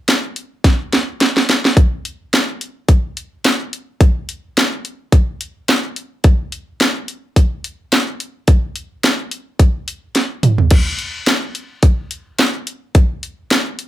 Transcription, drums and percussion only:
0.08 snare, closed hi-hat
0.36 closed hi-hat
0.64 kick, snare, closed hi-hat
0.93 snare, closed hi-hat
1.20 snare, closed hi-hat
1.37 snare
1.49 snare, closed hi-hat
1.65 snare
1.77 kick, closed hi-hat
2.05 closed hi-hat
2.33 snare, closed hi-hat
2.61 closed hi-hat
2.89 kick, closed hi-hat
3.17 closed hi-hat
3.45 snare, closed hi-hat
3.73 closed hi-hat
4.01 kick, closed hi-hat
4.29 closed hi-hat
4.57 snare, closed hi-hat
4.85 closed hi-hat
5.12 kick, closed hi-hat
5.41 closed hi-hat
5.68 snare, closed hi-hat
5.96 closed hi-hat
6.24 kick, closed hi-hat
6.52 closed hi-hat
6.80 snare, closed hi-hat
7.08 closed hi-hat
7.36 kick, closed hi-hat
7.64 closed hi-hat
7.92 snare, closed hi-hat
8.20 closed hi-hat
8.48 kick, closed hi-hat
8.76 closed hi-hat
9.03 snare, closed hi-hat
9.31 closed hi-hat
9.59 kick, closed hi-hat
9.88 closed hi-hat
10.15 snare, closed hi-hat
10.43 closed hi-hat, mid tom
10.58 floor tom
10.71 kick, closed hi-hat, crash
10.99 closed hi-hat
11.26 snare, closed hi-hat
11.55 closed hi-hat
11.83 kick, closed hi-hat
12.11 closed hi-hat
12.39 snare, closed hi-hat
12.67 closed hi-hat
12.95 kick, closed hi-hat
13.23 closed hi-hat
13.51 snare, closed hi-hat
13.79 closed hi-hat

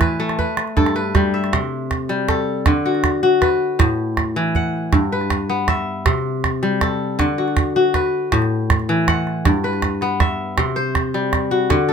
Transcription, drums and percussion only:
0.01 calabash thump, calabash click
0.29 calabash click
0.39 calabash thump
0.57 calabash click
0.68 calabash click
0.77 calabash thump
0.86 calabash click
0.96 calabash click
1.15 calabash thump, calabash click
1.34 calabash click
1.44 calabash click
1.53 calabash thump, calabash click
1.91 calabash thump, calabash click
2.29 calabash thump, calabash click
2.66 calabash thump, calabash click
2.95 calabash click
3.04 calabash thump, calabash click
3.42 calabash thump, calabash click
3.80 calabash thump, calabash click
4.17 calabash thump, calabash click
4.55 calabash thump
4.93 calabash thump, calabash click
5.21 calabash click
5.30 calabash thump, calabash click
5.68 calabash thump, calabash click
6.06 calabash thump, calabash click
6.44 calabash thump, calabash click
6.81 calabash thump, calabash click
7.19 calabash thump, calabash click
7.48 calabash click
7.57 calabash thump, calabash click
7.94 calabash thump, calabash click
8.32 calabash thump, calabash click
8.42 calabash click
8.70 calabash thump, calabash click
8.80 calabash click
9.08 calabash thump, calabash click
9.27 calabash click
9.45 calabash thump, calabash click
9.64 calabash click
9.73 calabash click
9.82 calabash thump, calabash click
10.01 calabash click
10.20 calabash thump, calabash click
10.58 calabash thump, calabash click
10.95 calabash thump, calabash click
11.33 calabash thump, calabash click
11.70 calabash thump, calabash click

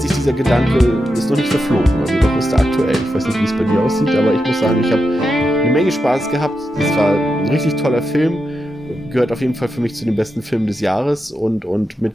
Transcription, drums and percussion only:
0.10 snare, shaker
0.45 shaker
0.80 kick, shaker
1.15 shaker
1.35 shaker
1.50 snare, shaker
1.86 kick, shaker
2.06 shaker
2.22 kick, shaker
2.58 kick, shaker
2.78 shaker
2.94 snare, shaker
3.30 snare, shaker

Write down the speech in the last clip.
sich dieser Gedanke, ist noch nicht verflogen, also noch ist er aktuell. Ich weiß nicht, wie es bei dir aussieht, aber ich muss sagen, ich habe eine Menge Spaß gehabt. Das war ein richtig toller Film gehört auf jeden Fall für mich zu den besten Filmen des Jahres und, und mit